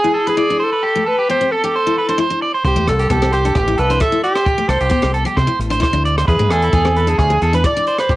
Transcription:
Already playing: clean electric guitar G#4, alto saxophone G#4
0.04 steel-string acoustic guitar E4
0.14 clean electric guitar A4
0.27 steel-string acoustic guitar D4, alto saxophone G#4, clean electric guitar B4
0.37 steel-string acoustic guitar E4, clean electric guitar D5
0.50 steel-string acoustic guitar D4
0.60 alto saxophone A4, clean electric guitar C5
0.73 clean electric guitar B4
0.83 clean electric guitar G4
0.95 steel-string acoustic guitar A3
1.06 clean electric guitar A4, alto saxophone B4
1.18 clean electric guitar G4
1.29 steel-string acoustic guitar B3, clean electric guitar G4, alto saxophone C5
1.41 steel-string acoustic guitar C4
1.52 alto saxophone A4, clean electric guitar A4
1.64 steel-string acoustic guitar D4, clean electric guitar G4
1.76 clean electric guitar C5
1.87 steel-string acoustic guitar E4
1.98 clean electric guitar B4
2.09 steel-string acoustic guitar D4, clean electric guitar C5
2.18 steel-string acoustic guitar E4, clean electric guitar C5
2.31 steel-string acoustic guitar D4
2.42 clean electric guitar D5
2.55 clean electric guitar C5
2.65 fingered electric bass C2, alto saxophone G4, clean electric guitar C5, kick, closed hi-hat
2.76 fingered electric bass E2, steel-string acoustic guitar A3
2.87 fingered electric bass C2, alto saxophone A4, cross-stick, closed hi-hat
2.99 clean electric guitar G4, closed hi-hat
3.10 fingered electric bass C2, steel-string acoustic guitar B3, alto saxophone G4, clean electric guitar A4, kick, closed hi-hat
3.22 steel-string acoustic guitar C4, cross-stick
3.32 alto saxophone G4, clean electric guitar C5, closed hi-hat
3.45 steel-string acoustic guitar D4, clean electric guitar A4, closed hi-hat
3.55 fingered electric bass A1, clean electric guitar G4, kick, cross-stick, closed hi-hat
3.68 steel-string acoustic guitar E4
3.78 fingered electric bass C2, clean electric guitar A4, alto saxophone B4, closed hi-hat
3.90 steel-string acoustic guitar D4, clean electric guitar C5, closed hi-hat
4.00 steel-string acoustic guitar E4, alto saxophone A4, clean electric guitar E5, kick, cross-stick, closed hi-hat
4.12 steel-string acoustic guitar E4
4.23 alto saxophone G4, clean electric guitar D5, closed hi-hat
4.35 clean electric guitar C5, cross-stick, closed hi-hat
4.45 clean electric guitar G4, kick, closed hi-hat
4.58 steel-string acoustic guitar A3
4.69 fingered electric bass C2, clean electric guitar A4, alto saxophone C5, cross-stick, closed hi-hat
4.81 fingered electric bass C2, clean electric guitar G4, closed hi-hat
4.90 steel-string acoustic guitar B3, clean electric guitar G4, kick, closed hi-hat
5.02 fingered electric bass C2, steel-string acoustic guitar C4, cross-stick
5.14 clean electric guitar A4, closed hi-hat
5.25 steel-string acoustic guitar G3, clean electric guitar G4, closed hi-hat
5.37 fingered electric bass C3, clean electric guitar C5, kick, cross-stick, closed hi-hat
5.47 steel-string acoustic guitar E4
5.59 fingered electric bass A1, closed hi-hat
5.70 steel-string acoustic guitar D4, clean electric guitar C5, closed hi-hat
5.80 steel-string acoustic guitar E4, clean electric guitar C5, kick, cross-stick, closed hi-hat
5.93 fingered electric bass D2, steel-string acoustic guitar D4
6.05 clean electric guitar D5, closed hi-hat
6.18 clean electric guitar C5, cross-stick, closed hi-hat
6.28 fingered electric bass E2, alto saxophone G#4, clean electric guitar B4, kick, closed hi-hat
6.39 fingered electric bass G#2, steel-string acoustic guitar A3
6.51 fingered electric bass E2, clean electric guitar G#4, alto saxophone A4, cross-stick, closed hi-hat
6.62 clean electric guitar E4, closed hi-hat
6.73 fingered electric bass E2, steel-string acoustic guitar B3, clean electric guitar G#4, kick, closed hi-hat
6.85 steel-string acoustic guitar C4, cross-stick
6.96 clean electric guitar B4, closed hi-hat
7.07 steel-string acoustic guitar D4, alto saxophone G#4, clean electric guitar A4, closed hi-hat
7.18 fingered electric bass D2, clean electric guitar G#4, kick, cross-stick, closed hi-hat
7.30 steel-string acoustic guitar G#4
7.41 fingered electric bass E2, clean electric guitar A4, closed hi-hat
7.53 steel-string acoustic guitar D4, clean electric guitar B4, alto saxophone B4, closed hi-hat
7.64 steel-string acoustic guitar E4, clean electric guitar D5, alto saxophone D5, kick, cross-stick, closed hi-hat
7.76 steel-string acoustic guitar D4
7.87 clean electric guitar C5, closed hi-hat
7.98 clean electric guitar B4, alto saxophone C5, cross-stick, closed hi-hat
8.09 fingered electric bass A1, clean electric guitar G4, kick, closed hi-hat

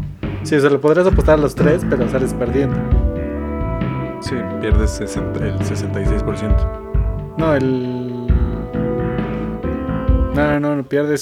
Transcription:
0.03 muted slap bass stroke, closed hi-hat
0.23 slap bass G1, snare, closed hi-hat
0.48 closed hi-hat
0.68 closed hi-hat
0.92 closed hi-hat
1.12 slap bass A1, ambient pad A4 F#5 B5, kick, closed hi-hat
1.37 closed hi-hat
1.56 slap bass A1, fm electric piano A3 C4 E4 F#4 B4, tenor saxophone C4, closed hi-hat
1.81 slap bass A1, closed hi-hat
2.02 tenor saxophone B3, snare, closed hi-hat
2.26 closed hi-hat
2.46 slap bass D2, fm electric piano C3 A3 E4 F#4 B4, ambient pad F#4 E5, closed hi-hat
2.71 slap bass A1, closed hi-hat
2.90 fm electric piano A3 C4 E4 F#4 B4, tenor saxophone D4, muted slap bass stroke, kick, closed hi-hat
3.16 slap bass D2, closed hi-hat
3.37 tenor saxophone E4
3.60 slap bass A1, closed hi-hat
3.81 slap bass C2, snare, closed hi-hat
4.06 closed hi-hat
4.26 slap bass F#2, tenor saxophone E4, closed hi-hat
4.49 fm electric piano A3 D4 E4 G4 B4, closed hi-hat
4.71 tenor saxophone D4, ambient pad G4 E5 A5, kick, closed hi-hat
4.95 closed hi-hat
5.15 slap bass G1, fm electric piano A3 D4 E4 G4 B4, tenor saxophone D4, closed hi-hat
5.40 slap bass G1, closed hi-hat
5.60 snare, closed hi-hat
5.85 closed hi-hat
6.05 slap bass G1, fm electric piano A3 D4 E4 G4 D5, tenor saxophone A3, kick, closed hi-hat
6.30 slap bass G2, closed hi-hat
6.50 ambient pad E5, kick, closed hi-hat
6.74 closed hi-hat
6.94 slap bass G1, kick
7.19 muted slap bass stroke, closed hi-hat
7.39 slap bass G1, snare, closed hi-hat
7.64 closed hi-hat
7.84 closed hi-hat
8.09 closed hi-hat
8.29 slap bass A1, tenor saxophone B3, ambient pad A4 F#5 B5, kick, closed hi-hat
8.53 closed hi-hat
8.73 slap bass A1, fm electric piano C3 A3 E4 F#4 B4, closed hi-hat
8.98 slap bass A1, closed hi-hat
9.18 snare, closed hi-hat
9.43 closed hi-hat
9.63 slap bass D2, fm electric piano A3 C4 E4 F#4 B4, tenor saxophone C4, ambient pad F#4 E5, closed hi-hat
9.87 slap bass A1, closed hi-hat
10.07 fm electric piano A3 C4 E4 F#4 B4, muted slap bass stroke, kick, closed hi-hat
10.32 slap bass D2, closed hi-hat

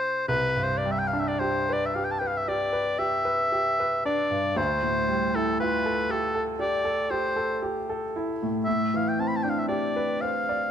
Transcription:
Already playing: grand piano C2 E3 C4 G4 A4, oboe C5
0.28 grand piano C2, oboe B4
0.56 grand piano G2
0.63 oboe C5
0.78 oboe D5
0.85 grand piano G3
0.91 oboe E5
0.99 oboe G5
1.07 oboe F5
1.13 grand piano D4
1.19 oboe E5
1.28 oboe D5
1.39 grand piano G4, oboe C5
1.69 grand piano B4, oboe D5
1.86 oboe E5
1.95 grand piano G4, oboe F5
2.04 oboe G5
2.11 oboe A5
2.19 grand piano B4, oboe G5
2.27 oboe F5
2.37 oboe E5
2.48 grand piano G4, oboe D5
2.73 grand piano B4
2.99 grand piano G4, oboe E5
3.25 grand piano B4
3.52 grand piano G4
3.80 grand piano B4
4.05 grand piano D4, oboe D5
4.30 grand piano G2
4.56 grand piano D2, oboe C5
4.82 grand piano A2
5.09 grand piano G3
5.35 grand piano E4, oboe A4
5.60 grand piano F4, oboe B4
5.85 grand piano A4
6.10 grand piano G4, oboe A4
6.35 grand piano A4
6.59 grand piano G4, oboe D5
6.84 grand piano A4
7.10 grand piano G4, oboe C5
7.36 grand piano A4
7.62 grand piano G4
7.89 grand piano A4
8.16 grand piano E4
8.42 grand piano A2
8.65 grand piano A2, oboe E5
8.94 grand piano E3, oboe F5
9.08 oboe G5
9.19 grand piano C4, oboe A5
9.28 oboe B5
9.36 oboe A5
9.43 grand piano D4, oboe G5
9.50 oboe F5
9.59 oboe E5
9.68 grand piano G4, oboe D5
9.96 grand piano B4
10.21 grand piano C5, oboe F5
10.49 grand piano D5

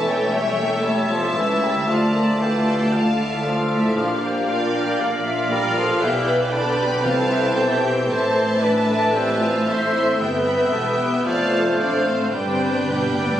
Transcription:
Already playing: double bass section E1, cello section E2, bassoon E3, viola section A3 A4, french horn section C#4, violin section C#5 E5, cor anglais A5
0.05 clarinet C#5, flute E5, violin section G5
0.33 viola section G3, bassoon A3, clarinet C#5, flute C#5, cor anglais E5
0.59 viola section A#3, flute A4
0.84 bassoon G3, viola section A3, flute C#5, cor anglais E5, clarinet E5, violin section A5
1.10 bassoon F3, viola section G3
1.36 cello section C#2, double bass section C#2, bassoon E3, viola section A3 E4, flute E5, violin section E5
1.63 bassoon G3, viola section A#3, flute C#5
1.87 cello section D2, double bass section D2, bassoon F3, viola section A3 F4, french horn section F4, violin section D5 F5 A5, flute D5, cor anglais A5
2.13 french horn section A#4, violin section A#5
2.39 bassoon E3, viola section A3 F4, french horn section A4, flute F5, cor anglais G5
2.43 violin section A5
2.65 french horn section G4, violin section G5
2.91 bassoon D3, french horn section F4, viola section A4, flute D5, clarinet D5, violin section F5, cor anglais F5
3.20 french horn section E4, violin section E5
3.43 bassoon F3, french horn section F4, viola section A4, flute A4, violin section F5
3.71 french horn section E4, violin section E5
3.95 double bass section A#1, cello section A#2, bassoon F3, viola section A#3 G4, french horn section D4, flute A#4, clarinet D5, violin section D5, cor anglais F5
4.21 viola section A#3, bassoon A#3, flute C5
4.47 viola section F4, clarinet A#4, flute D5, violin section F5, cor anglais G5
4.73 viola section F4
4.99 viola section G4, violin section D5, flute F5, cor anglais F5
5.24 viola section F4, flute E5
5.51 bassoon G3, viola section F4 A#4, clarinet A#4, flute D5, violin section F5
5.76 bassoon F3, viola section A4, flute F5
6.00 double bass section B1, cello section B2, bassoon E3, viola section E4 G4, french horn section G4, clarinet B4, violin section D5 G5, flute E5
6.26 french horn section B4, violin section B5
6.50 bassoon D3, viola section D4 G4, french horn section A4, flute D5, cor anglais G5, violin section A5 B5
6.77 french horn section G4, violin section G5
7.02 double bass section C2, cello section C3, timpani C3, bassoon G3, viola section C4 A4, french horn section F4, flute C5, violin section F5 A5, cor anglais G5
7.29 french horn section E4, violin section E5
7.56 double bass section B1, cello section B2, bassoon E3, viola section G4, french horn section A4, clarinet C5, violin section E5 G5 A5
7.82 french horn section G4, violin section G5
8.08 double bass section A1, cello section A2, viola section C4 C5, french horn section A4, flute C5, clarinet C5, violin section E5 A5, cor anglais A5
8.35 french horn section C5, violin section C6
8.60 bassoon E3, viola section D4 B4, french horn section B4, clarinet D5, flute E5, cor anglais A5, violin section B5
8.87 french horn section A4, violin section A5
9.12 bassoon E3, viola section C4, french horn section G4, clarinet C5, flute D5, cor anglais E5, violin section G5 A5
9.39 french horn section F4, violin section F5
9.66 bassoon A3, viola section C4 A4, french horn section E4, clarinet C5, flute C5, violin section C5 E5 C6, cor anglais E5
9.92 french horn section E4, violin section E5
10.19 double bass section G1, cello section G2, bassoon B3, french horn section G4, flute B4, clarinet B4, cor anglais E5, violin section E5 G5
10.47 french horn section B4, violin section B5
10.72 double bass section E1, cello section E2, viola section B3 G4, french horn section A4, violin section A5
10.99 french horn section G4, violin section G5
11.24 double bass section F1, cello section F2, bassoon A3, french horn section F4, viola section A4, clarinet C5, violin section D5 F5 A5, flute D5, cor anglais F5
11.53 violin section C5
11.78 double bass section A1, cello section A2, viola section C4, french horn section D4, flute C5, violin section D5 F5
12.06 french horn section C4, violin section C5
12.33 double bass section G1, cello section G2, timpani G2, bassoon G3, french horn section C4, viola section D4 G4, violin section B4 C5 G5, flute B4, clarinet D5, cor anglais G5
12.43 timpani G2
12.51 timpani G2
12.59 timpani G2
12.67 timpani G2
12.74 timpani G2
12.83 timpani G2
12.90 timpani G2, cello section B2, bassoon G3, french horn section B3, violin section B4, clarinet D5, cor anglais G5
12.99 timpani G2
13.07 timpani G2
13.15 timpani G2
13.19 timpani G2, cello section A2
13.30 timpani G2

